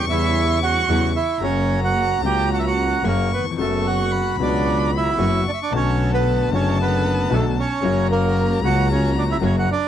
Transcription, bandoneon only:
0.10 E4 E5
0.63 F#4 F#5
1.16 E4 E5
1.43 C#4 C#5
1.84 F#4 F#5
2.26 G4 G5
2.53 F#4 F#5
2.59 E5
2.67 F#4 F#5
3.08 A#3 A#4
3.34 B3 B4
3.60 A3 A4
3.87 F#4 F#5
4.42 D4 D5
4.97 E4 E5
5.48 D4 D5
5.54 E5
5.62 D4 D5
5.76 C#4 C#5
6.13 B3 B4
6.54 C#4 C#5
6.82 B3 B4
7.33 A3 A4
7.59 C#4 C#5
8.11 A#3 A#4
8.64 F#4 F#5
8.91 C#4 C#5
9.18 D4 D5
9.31 E4 E5
9.45 C#4 C#5
9.58 F#4 F#5
9.71 D4 D5

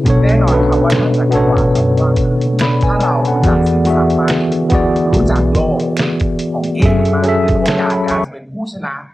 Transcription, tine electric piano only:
0.04 B2 B3 D4
0.08 A4 C#5
0.47 B2 B3 C#4
0.51 A4 B4
0.56 D4
1.29 B2 B3 D4
1.34 A4 C#5
2.61 D5 B5
2.83 B4 G#5
3.03 C#5 A5
3.28 A4 F#5
3.42 E3 B3 F#4
3.47 G#4 D5
3.84 E3 B3 F#4
3.88 G#4 E5
4.68 E3 B3 F#4
4.73 G#4 D5
6.80 F#3 C#4 G#4
6.84 A4 E5
7.22 F#3 C#4 G#4
7.27 A4 E5
7.68 C#5 A5
7.91 B5
8.11 E5 C#6

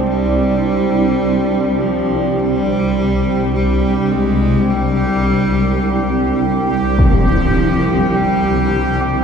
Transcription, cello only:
0.07 G3
1.80 F3
2.40 G3
3.54 G3
4.11 G#3
4.70 G3
7.00 F3
8.16 G3

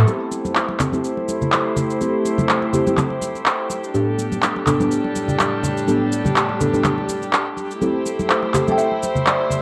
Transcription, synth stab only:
0.07 C4 E4 G4 A4
0.80 C4 E4 G4 A4
0.93 C4 E4 G4 A4
2.01 C4 E4 G4 A4
2.73 C4 E4 G4 A4
2.86 C4 E4 G4 A4
3.94 A2 B3 D4 G4 A4
4.67 A2 B3 D4 G4 A4
4.80 A2 B3 D4 G4 A4
5.88 A2 B3 D4 G4 A4
6.60 A2 B3 D4 G4 A4
6.74 A2 B3 D4 G4 A4
7.81 C4 E4 G4 A4
8.54 C4 E4 G4 A4
8.67 C4 E4 G4 A4

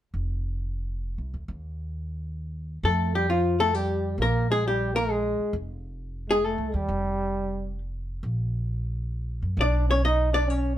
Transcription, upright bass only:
0.14 F1
1.18 C2
1.34 D2
1.48 D#2
2.83 F2
4.18 A#1
5.40 muted upright bass stroke
5.53 F1
6.58 C2
6.74 D#2
6.89 F1
8.23 A#1
9.42 F#2
9.57 B1

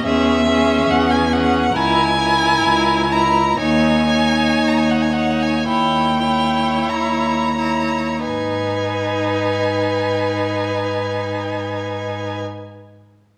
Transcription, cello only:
0.04 E2
0.89 E2
1.75 C#2
2.64 C#2
3.59 D#2
4.59 D#2
5.69 D#2
6.89 D#2
8.27 G#2

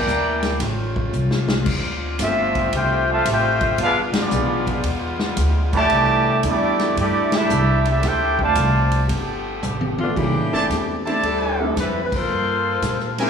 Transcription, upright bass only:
0.07 D2
0.60 A1
1.13 C2
1.66 D2
2.19 G1
2.73 C2
3.25 A1
3.78 G1
4.15 muted upright bass stroke
4.32 B1
4.84 E2
5.37 D2
5.90 C2
6.44 E2
6.97 G2
7.51 C2
8.03 D2
8.56 C2
9.09 G1
9.63 A1
10.16 C2
10.35 A1
10.52 G1
10.70 E2
11.23 D2
11.76 F2
12.29 G2
12.82 A#2

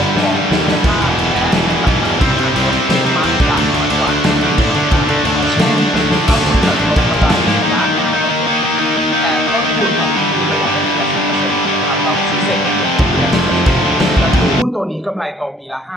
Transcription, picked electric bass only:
0.16 G2
0.51 D#2
0.85 E1
1.02 E1
1.18 E1
1.36 E1
1.53 E1
1.87 B1
2.06 E2
2.22 C2
2.40 C3
2.56 C2
2.89 C3
3.25 E2
3.40 D2
3.58 D2
3.74 D2
3.91 D2
4.07 D2
4.25 D2
4.58 A2
4.75 D3
4.92 D2
5.10 D3
5.25 D2
5.59 D3
5.94 D2
6.29 D2
6.46 D2
6.62 F#2
6.80 A1
6.97 A#1
7.15 A#1
7.30 F2
7.47 G#2
12.99 F1
13.35 F1
13.51 F2
13.66 F1
13.83 D2
14.00 D2
14.17 F1
14.34 F1
14.52 C2

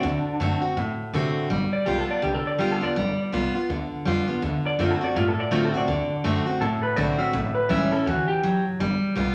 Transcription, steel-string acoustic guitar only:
0.03 D3
0.40 D3 A3 C4 F#4
0.61 C4 F#4
0.77 A2
1.14 D3 A3 C4 F#4
1.50 G3
1.86 G3 B3 F4
2.22 D3
2.58 G3 B3 F4
2.81 B3 F4
2.96 G3
3.32 G3 B3 F4
3.55 B3 F4
3.70 D3
4.05 G3 B3 F4
4.28 B3 F4
4.42 D3
4.79 D3 A3 C4 F#4
5.01 C4 F#4
5.16 A2
5.51 D3 A3 C4 F#4
5.74 C4 F#4
5.88 D3
6.24 D3 A3 C4 F#4
6.46 C4 F#4
6.61 A2
6.96 D3 A3 C4 F#4
7.19 C4 F#4
7.33 A2
7.69 E3 G3 C#4 E4
7.91 C#4 E4
8.07 E3
8.43 F#3
8.80 G3
9.15 G3 B3 F4

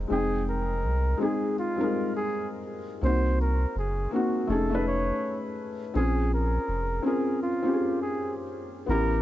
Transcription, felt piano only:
Already playing: G#3 C4 D#4 G5
0.07 G#3 C4 D#4
0.12 G5
1.17 G#3 C4 D#4
1.22 G#4
1.76 G3 C4 D#4
1.81 G#3 A#4
3.01 A#3 C4 D#4
3.06 F#4
4.11 A#3 C4 D#4
4.16 F#4
4.47 A3 C#4 D#4
4.52 G#4
4.70 A3 C#4 D#4
4.75 B4
5.94 C4 C#4 F4
5.98 G#4
7.03 C4 C#4 F4
7.07 A#4
7.62 C4 C#4 F4
7.67 G4
7.73 G#4
8.86 B3 C#4 E4
8.91 G4

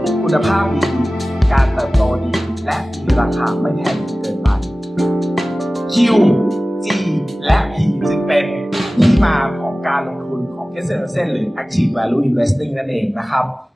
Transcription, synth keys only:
0.04 A3 F4
0.43 F2 A3 E4
1.95 F2 A3 E4
3.08 F3 C4 D4 G4
3.12 A4
4.97 F3 C4 D4 G4
5.02 A4
5.38 F5
5.60 D5
5.76 C5
5.97 A4
6.11 G3 D4 F4 A4
6.15 A#4
6.22 B4
8.01 G3 D4 F4 A4
8.05 D5
9.09 F3
9.13 C4
9.17 G4
9.21 A4
9.26 D5

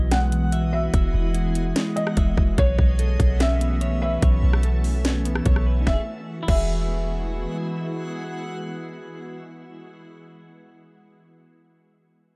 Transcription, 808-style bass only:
Already playing: B1
0.94 E1
1.14 E1
2.17 E1
2.37 E1
2.58 B1
2.79 B1
3.20 B1
4.23 B1
4.43 B1
5.46 B1
5.87 E1
6.48 E1

